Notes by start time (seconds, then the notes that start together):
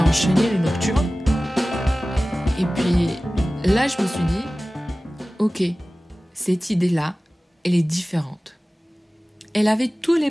0.05 G3 C4 F4 A4 E5, muted clean electric guitar stroke, kick, snare, closed hi-hat, tambourine
0.20 D2 F3, muted clean electric guitar stroke
0.35 G3 A3, muted clean electric guitar stroke, snare, closed hi-hat, tambourine
0.51 muted clean electric guitar stroke
0.65 F2 C4 F4 A4 E5, snare, closed hi-hat
0.81 C#2 A3 C4 F4 A4 E5
0.95 F3 C4 F4 A4 E5, kick, closed hi-hat, tambourine
1.12 muted clean electric guitar stroke
1.25 D2 A3 C4, kick, closed hi-hat, tambourine
1.42 muted clean electric guitar stroke, snare
1.56 muted clean electric guitar stroke, snare, closed hi-hat, tambourine
1.71 C2 G3 C4 F4 A4 E5, closed hi-hat
1.86 muted clean electric guitar stroke, kick, closed hi-hat, tambourine
2.03 C2 G3, muted clean electric guitar stroke
2.17 D2 G3 A3, muted clean electric guitar stroke, kick, closed hi-hat, tambourine
2.32 D2, muted clean electric guitar stroke, closed hi-hat
2.46 A3 C4 F4 A4 E5, muted clean electric guitar stroke, kick, snare, closed hi-hat, tambourine
2.62 C2 F3, muted clean electric guitar stroke
2.77 A1 G3 C4 F4 A4 E5, snare, closed hi-hat, tambourine
2.93 A1, muted clean electric guitar stroke, kick
3.06 C4 F4 A4 F5, snare, closed hi-hat, tambourine
3.23 C#2 A3, muted clean electric guitar stroke
3.37 D2 F3 C4 F4 A4 E5, kick, closed hi-hat, tambourine
3.54 muted clean electric guitar stroke
3.68 A3 C4, kick, closed hi-hat, tambourine
3.84 muted clean electric guitar stroke, snare
3.98 muted clean electric guitar stroke, snare, closed hi-hat, tambourine
4.14 F2 G3 C4 F4 A4 E5, closed hi-hat
4.28 muted clean electric guitar stroke, kick, closed hi-hat, tambourine
4.44 D2 G3, muted clean electric guitar stroke, snare
4.58 D3 A3, muted clean electric guitar stroke, closed hi-hat, tambourine
4.74 D3, muted clean electric guitar stroke, closed hi-hat
4.88 G3 C4 F4 A4 E5, muted clean electric guitar stroke, kick, snare, closed hi-hat, tambourine
5.04 D2 F3, muted clean electric guitar stroke
5.18 G3 A3, muted clean electric guitar stroke, snare, closed hi-hat, tambourine
5.35 muted clean electric guitar stroke
5.48 F2 C4 F4 A4 E5, snare, closed hi-hat, tambourine
5.64 D#2 A3 C4 F4 A4 E5
5.78 E2 G3 C#4 F#4 A#4 D#5, kick, closed hi-hat, tambourine
5.90 D4 G4 B4 E5
5.97 muted clean electric guitar stroke
6.09 E2 A3 B3, kick, closed hi-hat, tambourine
6.26 muted clean electric guitar stroke, snare
6.40 muted clean electric guitar stroke, snare, closed hi-hat, tambourine
6.55 E2 G3 D4 G4 B4 E5
6.70 muted clean electric guitar stroke, kick, closed hi-hat, tambourine
6.86 G2 G3, muted clean electric guitar stroke, snare
6.99 G3 A3, muted clean electric guitar stroke, kick, closed hi-hat, tambourine
7.16 E3, muted clean electric guitar stroke, closed hi-hat
7.29 D4 G4 B4 E5, muted clean electric guitar stroke, kick, snare, open hi-hat, tambourine
7.45 E3 G3 D4, muted clean electric guitar stroke
7.60 A3, muted clean electric guitar stroke, tambourine
7.76 E3, muted clean electric guitar stroke, snare
7.91 D4 G4 B4 G5, snare, tambourine
8.07 D#2 B3, muted clean electric guitar stroke, snare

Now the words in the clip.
enchaîné les nocturnes. Et puis là, je me suis dit, ok, cette idée-là, elle est différente. Elle avait tous les